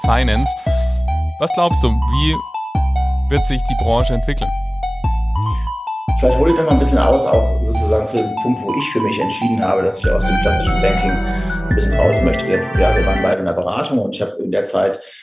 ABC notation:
X:1
M:4/4
L:1/16
Q:1/4=144
K:Em
V:1 name="Synth bell"
f3 g f2 e2 z2 g4 f2 | a3 b c'2 b2 a2 g2 f2 z2 | f3 g f2 e2 z2 g4 f2 | a3 b c'2 b2 a2 g2 a2 b2 |
f3 g f2 e2 z2 g4 f2 | a3 b c'2 b2 a2 g2 f2 z2 | f'3 g' f'2 e'2 z2 g'4 f'2 | a'3 b' c''2 b'2 a'2 g'2 a'2 b'2 |]
V:2 name="Violin section"
z16 | z16 | z16 | z16 |
z16 | z16 | z2 g4 f6 z4 | z2 e2 z6 g6 |]
V:3 name="Analog synth pad" clef=bass
z16 | z16 | z16 | z16 |
z16 | z16 | [E,F,G,]16 | [C,A,G]16 |]
V:4 name="808-style bass" clef=bass
B,,,4 z2 B,,,4 ^D,,2 z4 | C,,6 z4 C,,6 | E,,,4 E,, E,,, E,,,4- E,,, F,,,2- F,,,/2 E,,,2- E,,,/2 | A,,,3 A,,3/2 A,,,3/2 z4 A,,,4 z2 |
B,,,4 z2 B,,,4 ^D,,2 z4 | z16 | E,,,4 E,, E,,, E,,,4- E,,, F,,,2- F,,,/2 E,,,2- E,,,/2 | A,,,3 A,,3/2 A,,,3/2 z4 A,,,4 z2 |]